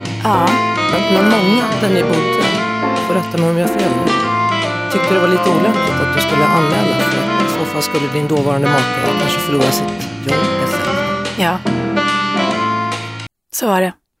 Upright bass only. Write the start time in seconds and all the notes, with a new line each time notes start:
0.05 A1
0.74 G#1
0.87 E1
1.70 E1
2.40 muted upright bass stroke
2.54 A1
2.96 A2
3.37 D2
3.91 F2
4.04 C#2
4.18 A1
4.89 muted upright bass stroke
5.03 A#1
5.85 F1
6.69 C2
7.52 G1
8.08 B1
8.21 A#1
8.35 B1
8.90 F2
9.03 B2
9.16 E2
10.00 A1
10.42 G1
10.83 E1
11.66 E1
12.35 G#1
12.49 A1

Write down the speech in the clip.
Ja, Men, men många där ni bodde, du får rätta mig om jag har fel nu, tyckte det var lite olämpligt att du skulle anmäla för att i så fall skulle din dåvarande make kanske förlora sitt jobb etc. ja. Så var det.